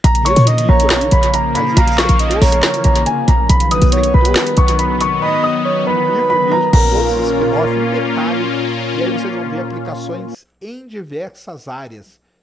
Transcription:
<<
  \new Staff \with { instrumentName = "Grand piano" } { \time 4/4 \key bes \phrygian \tempo 4 = 139 bes''8 des'''8 r8 bes''4 ces'''8 bes''8 ces'''8 | bes''8 des'''8 r8 bes''4 bes''8 aes''8 bes''8 | b''8 dis'''8 r8 b''4 des'''8 b''8 des'''8 | b''8 dis'''8 r8 b''4 b''8 bes''8 bes''8~ |
bes''2. r4 | r1 | }
  \new Staff \with { instrumentName = "Soft synth lead" } { \time 4/4 \key bes \phrygian r8 des''8 ees''8 des''4. r4 | f''4 ees''8 des''4. r4 | r8 b'8 des''8 b'4. r4 | dis''4 des''8 b'2 bes'8~ |
bes'2. r4 | r1 | }
  \new Staff \with { instrumentName = "Analog synth pad" } { \clef bass \time 4/4 \key bes \phrygian <des f bes>1~ | <des f bes>1 | <dis fis b>1~ | <dis fis b>2.~ <dis fis b>8 <bes, bes des' f'>8~ |
<bes, bes des' f'>1~ | <bes, bes des' f'>1 | }
  \new Staff \with { instrumentName = "808-style bass" } { \clef bass \time 4/4 \key bes \phrygian bes,,8. bes,8. bes,,4 bes,,4 bes,8 | bes,,8. bes,,8. bes,,8 r8 bes,,8 r8 bes,,8 | b,,8 bes,,16 b,,8. b,,8 r8 b,,4. | r2. r8 bes,,8~ |
bes,,1 | r1 | }
  \new DrumStaff \with { instrumentName = "Drums" } \drummode { \time 4/4 hh16 hh16 hh16 hh16 hh16 hh8 hh16 <hc hh sn>16 hh16 hh16 hh16 hh8 hh8 | hh16 hh16 <hc hh sn>16 hh16 hh16 hh16 hho16 hh16 <hc hh sn>16 hh16 hh16 hh16 hh8 hh8 | hh16 hh16 hh16 hh16 hh16 hh8 hh16 <hc hh sn>16 hh16 hh16 hh16 hh8 hh8 | r4 r4 r4 r8 cymc8 |
r4 r4 r4 r4 | r4 r4 r4 r4 | }
>>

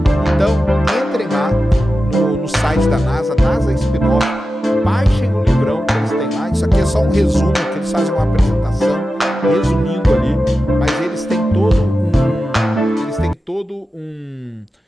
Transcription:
<<
  \new Staff \with { instrumentName = "Synth keys" } { \time 4/4 \key c \major \tempo 4 = 72 <g d' e' c''>8. <g d' e' c''>8. <g d' e' c''>4 <g d' e' c''>8. <g d' e' b'>8. | <a d' e' c''>8. <a d' e' c''>8. <a d' e' c''>4 <a d' e' c''>8. <a d' e' a'>8. | <g d' e' c''>8. <g d' e' c''>8. <g d' e' c''>4 <g d' e' c''>8. <g d' e' b'>8. | <a d' e' c''>8. <a d' e' c''>8. <a d' e' c''>4 <a d' e' c''>8. <a d' e' a'>8. | }
  \new Staff \with { instrumentName = "Fretless electric bass" } { \clef bass \time 4/4 \key c \major d,16 d,16 d,16 d,16 r8. a,,8. r8 a,,16 a,,16 c,16 r16 | c,16 c,16 c,16 c,16 r8. g,8. c16 r16 a,16 r8 e,16 | d,16 d,16 d,16 d,16 r8. a,,8. r4 c,16 r16 | c,16 c,16 c,16 c,16 r8. g,8. c16 r16 a,16 r8 e,16 | }
  \new DrumStaff \with { instrumentName = "Drums" } \drummode { \time 4/4 <hh bd>16 hc16 hh8 <hc hh>8 hh8 <hh bd>8 hh8 <hc hh>8 hh8 | <hh bd>8 hh8 <hc hh>8 hh8 <hh bd>8 <hh bd>8 <hc hh>8 hh8 | <hh bd>8 hh8 <hc hh>8 hh8 <hh bd>8 hh8 <hc hh>8 hh8 | <hh bd>8 hh8 <hc hh>8 hh8 <hh bd>8 <hh bd>8 <hc hh>8 hh8 | }
>>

